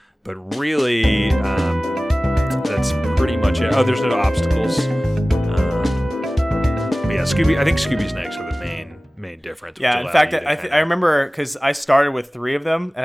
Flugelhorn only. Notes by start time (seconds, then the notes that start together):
1.31 C5
1.43 B4
1.97 D5
2.11 E5
2.58 E5
2.65 D5
3.05 B4
3.18 C5
3.58 E5
3.71 B4
4.11 C5
4.65 B4
4.78 C5
5.58 C5
5.72 B4
6.25 D5
6.38 E5
6.91 D5
7.31 C5
7.45 C#5
7.85 D#5
8.25 F5